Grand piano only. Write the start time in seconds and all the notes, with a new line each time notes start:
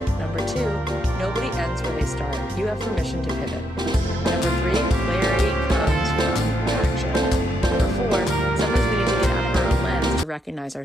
0.07 G2
0.37 A#3 D4 F4 G4
0.87 A#3 D4 F4 G4
1.36 A#3 D4 F4 G4
1.83 A#3 D4 F4 A#4
2.01 C3
2.32 A#3 C4 F4 G4
2.80 A#3 C4 F4 A4
2.99 C3
3.28 A#3 C4 E4 G4
3.77 A#3 C4 E4 G4
4.25 C4 E4 F4 A4 C5
4.74 C4 E4 F4 A4 D5
4.82 C4 E4 F4 A4 C5
4.92 A2
5.22 C#4 F4 G4 A4 C5
5.30 C#4 F4 G4 A4 C5
5.70 C#4 F4 G4 A4 C5
5.78 C#4 F4 G4 A4 D#5
5.87 D3
6.18 C4 D4 F4 A4 C5
6.65 C4 D4 F4 A4 D5
6.74 C4 D4 F4 A4 C5
7.13 C4 D4 F4 A4 C5
7.22 C4 D4 F4 A4 C5
7.62 C4 D4 F4 A4 C5
7.70 C4 D4 F4 A4 C5
7.79 G2
8.10 A#3 D4 F4 G4 A#4
8.59 A#3 D4 F4 G4 A#4
8.67 A#3 D4 F4 G4 A#4
9.06 A#3 D4 F4 G4 C5
9.14 A#3 D4 F4 G4 C5
9.54 A#3 D4 F4 G4 C5
9.63 A#3 D4 F4 G4 A#4
9.72 C3
10.01 A#3 C4 F4 G4 A#4